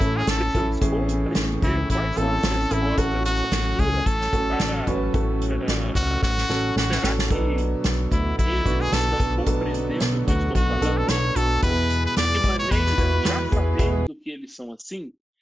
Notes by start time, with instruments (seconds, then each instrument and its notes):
Already playing: upright piano A2 E3, string section E3 A3 C#4, trumpet E4
0.00 analog synth bass A1, upright piano C#4 E4 A4, kick, closed hi-hat
0.16 trumpet G#4
0.27 analog synth bass A1, trumpet A4, snare, closed hi-hat
0.54 analog synth bass A1, upright piano C#4 E4 A4, kick, closed hi-hat
0.81 analog synth bass A1, upright piano A2 E3 C#4 E4 G#4, string section A3, kick, closed hi-hat
1.09 closed hi-hat
1.35 analog synth bass A1, snare, closed hi-hat
1.62 analog synth bass C#2, trumpet E4, kick, closed hi-hat
1.90 analog synth bass A1, trumpet E4, kick, closed hi-hat
2.17 analog synth bass A1, upright piano C4 E4 A4, trumpet A4, closed hi-hat
2.23 upright piano C#4
2.43 analog synth bass A1, snare, closed hi-hat
2.71 analog synth bass A1, upright piano C#4 E4 A4, trumpet E4, closed hi-hat
2.98 analog synth bass A1, upright piano A2 A3 C#4 F#4 A4, string section F#3 A3, trumpet F#4, kick, closed hi-hat
3.25 trumpet F#4, closed hi-hat
3.52 analog synth bass A1, snare, closed hi-hat
3.79 analog synth bass C#2, trumpet G#4, kick, closed hi-hat
4.06 analog synth bass A1, trumpet A4, kick, closed hi-hat
4.21 snare
4.33 analog synth bass A1, upright piano C#4 F#4 A4, kick, closed hi-hat
4.60 analog synth bass A1, snare, closed hi-hat
4.87 analog synth bass A1, upright piano C#4 F#4 B4, kick, closed hi-hat
5.14 analog synth bass A1, upright piano A2 A3 C#4 F#4 A4, kick, closed hi-hat
5.42 closed hi-hat
5.68 analog synth bass A1, snare, closed hi-hat
5.95 analog synth bass C#2, trumpet F#4, kick, closed hi-hat
6.22 analog synth bass A1, trumpet F#4, kick, snare
6.38 snare
6.49 analog synth bass A1, upright piano C#4 F#4 A4, snare
6.76 analog synth bass A1, trumpet F#4, snare
6.92 snare
7.03 analog synth bass A1, upright piano C#4 F#4 A4, snare
7.19 snare
7.30 analog synth bass B1, upright piano B2 F#3 B3 D4 A4, string section D3 A3 B3, kick, closed hi-hat
7.58 closed hi-hat
7.84 analog synth bass B1, snare, closed hi-hat
8.12 analog synth bass D2, trumpet E4, kick, closed hi-hat
8.39 analog synth bass B1, trumpet E4, kick, closed hi-hat
8.65 analog synth bass B1, upright piano B3 D4 F#4, kick, closed hi-hat
8.81 trumpet G#4
8.92 analog synth bass B1, trumpet A4, snare, closed hi-hat
9.20 analog synth bass B1, upright piano B3 D4 A4, kick, closed hi-hat
9.46 analog synth bass B1, upright piano B2 F#3 B3 D4 A4, kick, closed hi-hat
9.74 closed hi-hat
10.00 analog synth bass B1, snare, closed hi-hat
10.28 analog synth bass D2, trumpet F#4, kick, closed hi-hat
10.55 analog synth bass B1, trumpet F#4, kick, closed hi-hat
10.81 analog synth bass B1, upright piano B3 D4 A4, closed hi-hat
10.97 trumpet A4
11.08 analog synth bass B1, trumpet C#5, snare, closed hi-hat
11.36 analog synth bass B1, upright piano B3 D4 F#4, trumpet A4, closed hi-hat
11.62 analog synth bass E2, upright piano B2 B3 E4 G4, string section E3 G#3 B3, trumpet B4, kick, closed hi-hat
11.70 upright piano G#4
11.90 closed hi-hat
12.05 trumpet B4
12.16 analog synth bass E2, trumpet D5, snare, closed hi-hat
12.44 analog synth bass G#2, kick, closed hi-hat
12.59 trumpet C#5
12.71 analog synth bass E2, trumpet B4, kick, closed hi-hat
12.86 snare
12.98 analog synth bass E2, upright piano B3 E4 F#4, kick, closed hi-hat
13.25 analog synth bass E2, snare, closed hi-hat
13.52 analog synth bass E2, upright piano B3 E4 G#4, kick, closed hi-hat
13.79 analog synth bass E2, upright piano B2 B3 E4 G#4, kick, closed hi-hat